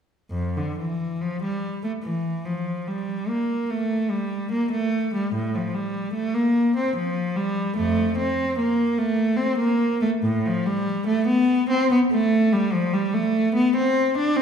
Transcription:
0.31 0.55 F2 soft
0.57 0.79 D3 soft
0.78 1.21 E3 soft
1.21 1.42 F3 soft
1.42 1.83 G3 soft
1.84 1.92 A3 soft
2.03 2.45 E3 soft
2.45 2.87 F3 soft
2.87 3.29 G3 soft
3.29 3.70 A#3 soft
3.70 4.11 A3 medium
4.10 4.51 G3 medium
4.51 4.72 A#3 medium
4.72 5.12 A3 medium
5.14 5.34 G3 soft
5.34 5.54 A2 medium
5.55 5.75 F3 soft
5.74 6.14 G3 soft
6.14 6.34 A3 medium
6.34 6.75 A#3 medium
6.76 6.96 C4 medium
6.96 7.37 F3 medium
7.36 7.77 G3 medium
7.76 8.14 F2 soft
7.76 8.16 A3 medium
8.17 8.57 C4 medium
8.58 8.98 A#3 medium
8.98 9.39 A3 medium
9.36 9.58 C4 medium
9.58 10.00 A#3 medium
10.02 10.10 A3 medium
10.23 10.45 A2 medium
10.46 10.67 F3 medium
10.66 11.08 G3 medium
11.07 11.28 A3 medium
11.27 11.69 B3 medium
11.70 11.90 C4 medium
11.91 11.99 B3 medium
12.12 12.52 A3 medium
12.52 12.73 G3 medium
12.72 12.93 F3 medium
12.93 13.14 G3 medium
13.14 13.55 A3 medium
13.55 13.75 B3 medium
13.76 14.16 C4 medium
14.17 14.37 D4 medium
14.37 14.41 C4 medium

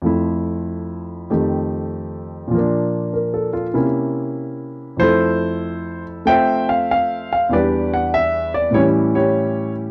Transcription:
0.02 1.29 F2 soft
0.02 1.30 F3 soft
0.02 1.29 A3 soft
0.06 1.31 E4 soft
1.30 2.53 F2 soft
1.30 2.53 D#3 soft
1.30 2.54 A3 soft
1.30 2.54 G4 soft
2.48 3.72 A#2 soft
2.48 3.74 F3 soft
2.55 3.73 A#3 soft
2.59 3.78 D4 soft
3.13 3.52 A#4 soft
3.34 3.66 A4 soft
3.53 3.86 F4 soft
3.74 5.00 C3 soft
3.74 5.00 A#3 soft
3.74 5.01 C#4 soft
3.74 5.00 E4 soft
4.97 7.51 F2 soft
4.97 7.52 F3 soft
4.97 6.24 A3 soft
4.97 6.02 C5 medium
5.01 6.25 E4 medium
5.01 6.24 A4 medium
6.25 7.52 A3 soft
6.25 7.52 C4 soft
6.25 7.53 F4 soft
6.25 7.49 C5 medium
6.25 7.49 E5 medium
6.25 6.67 G5 medium
6.69 6.90 F5 medium
6.91 7.31 F5 medium
7.33 7.54 F5 medium
7.49 8.73 E2 soft
7.49 8.71 E3 soft
7.49 8.73 G3 soft
7.49 8.70 G4 soft
7.49 7.95 D5 medium
7.53 8.75 D4 soft
7.53 8.71 B4 soft
7.94 8.14 F#5 medium
8.14 8.52 E5 medium
8.54 8.75 D5 medium
8.71 9.90 A2 soft
8.71 9.90 E3 soft
8.71 9.90 G3 soft
8.71 9.15 E4 medium
8.71 8.83 C#5 medium
8.75 9.90 C#4 soft
8.75 9.14 G4 soft
9.15 9.90 E4 soft
9.15 9.90 G4 soft
9.15 9.72 C#5 medium

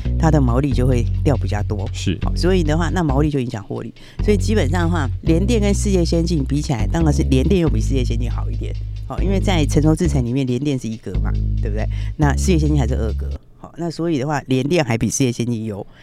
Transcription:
0.05 0.57 B1 medium
0.05 closed hi-hat medium
0.27 closed hi-hat medium
0.47 closed hi-hat medium
0.71 2.09 F#1 medium
0.71 closed hi-hat soft
0.91 closed hi-hat medium
1.14 closed hi-hat medium
1.34 closed hi-hat loud
1.58 closed hi-hat medium
1.79 closed hi-hat medium
2.02 closed hi-hat soft
2.21 2.96 F#1 medium
2.21 closed hi-hat medium
2.45 closed hi-hat medium
2.65 closed hi-hat medium
2.88 closed hi-hat medium
3.09 3.23 B1 medium
3.09 closed hi-hat loud
3.32 closed hi-hat medium
3.53 closed hi-hat medium
3.76 closed hi-hat soft
3.96 closed hi-hat medium
4.19 5.14 F#1 medium
4.19 closed hi-hat medium
4.39 closed hi-hat medium
4.62 closed hi-hat medium
4.83 closed hi-hat medium
5.05 closed hi-hat medium
5.26 6.65 B1 medium
5.26 closed hi-hat medium
5.49 closed hi-hat soft
5.71 closed hi-hat medium
5.93 closed hi-hat medium
6.13 closed hi-hat medium
6.37 closed hi-hat medium
6.57 closed hi-hat medium
6.78 6.92 F#1 medium
6.78 closed hi-hat medium
7.00 7.52 C#2 medium
7.00 closed hi-hat medium
7.23 closed hi-hat soft
7.44 closed hi-hat medium
7.66 9.05 G#1 medium
7.66 closed hi-hat soft
7.86 closed hi-hat medium
8.10 closed hi-hat medium
8.30 closed hi-hat medium
8.53 closed hi-hat medium
8.75 closed hi-hat medium
8.96 closed hi-hat medium
9.18 9.92 G#1 medium
9.18 closed hi-hat medium
9.41 closed hi-hat soft
9.61 closed hi-hat medium
9.83 closed hi-hat soft
10.05 10.19 C#2 medium
10.05 closed hi-hat medium
10.27 closed hi-hat medium
10.48 closed hi-hat medium
10.71 closed hi-hat medium
10.92 closed hi-hat medium
11.14 12.09 G#1 medium
11.14 closed hi-hat medium
11.35 closed hi-hat medium
11.57 closed hi-hat medium
11.79 closed hi-hat medium
12.01 closed hi-hat medium
12.22 13.36 C#2 medium
12.22 closed hi-hat medium
12.44 closed hi-hat medium
12.65 closed hi-hat medium
12.88 closed hi-hat medium
13.09 closed hi-hat medium
13.31 closed hi-hat soft

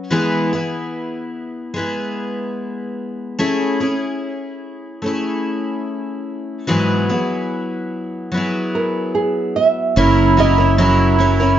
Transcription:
0.00 0.10 F#3 medium
0.00 0.11 C#4 medium
0.00 0.12 F#4 medium
0.00 0.12 B4 medium
0.10 0.52 E3 medium
0.10 0.52 G#3 medium
0.10 0.52 B3 medium
0.10 0.53 E4 medium
0.10 0.51 G#4 medium
0.53 1.75 B3 soft
0.53 1.77 E4 soft
0.53 1.79 G#4 soft
1.74 3.38 G#3 medium
1.74 3.39 B3 medium
1.74 3.39 E4 medium
1.79 3.40 G#4 medium
3.39 3.80 A3 medium
3.39 3.80 C#4 medium
3.39 3.80 E4 medium
3.39 3.79 G#4 medium
3.80 5.03 C#4 soft
3.80 5.06 E4 soft
3.80 5.05 G#4 soft
5.02 6.67 A3 medium
5.02 6.68 C#4 soft
5.06 6.68 E4 medium
5.06 6.68 G#4 medium
6.67 7.09 G#2 medium
6.67 7.09 E3 medium
6.67 7.09 F#3 medium
6.67 7.10 B3 medium
6.67 7.09 E4 medium
6.67 7.08 G#4 medium
7.09 8.30 F#3 soft
7.09 8.33 B3 soft
7.09 8.33 E4 soft
7.09 8.33 G#4 medium
8.32 9.95 F#3 medium
8.32 9.96 B3 medium
8.32 9.96 E4 medium
8.37 9.98 G#4 medium
8.75 9.13 A#4 medium
9.15 9.57 G#4 medium
9.56 10.40 E5 medium
9.96 11.57 F#1 medium
9.96 10.36 F#3 medium
9.96 10.37 C#4 medium
9.96 10.38 E4 medium
9.96 11.58 E4 medium
9.96 10.38 A#4 medium
10.37 10.58 F#3 medium
10.37 10.58 C#4 medium
10.37 10.58 E4 medium
10.37 10.57 A#4 medium
10.37 11.17 D#5 medium
10.58 10.77 C#4 soft
10.58 10.78 E4 soft
10.58 10.79 A#4 soft
10.78 11.17 F#3 medium
10.78 11.18 C#4 medium
10.78 11.19 E4 medium
10.78 11.20 A#4 medium
11.19 11.40 F#3 medium
11.19 11.40 C#4 medium
11.19 11.40 E4 medium
11.19 11.39 A#4 medium
11.40 11.58 C#4 soft
11.40 11.58 E4 soft
11.40 11.58 A#4 soft

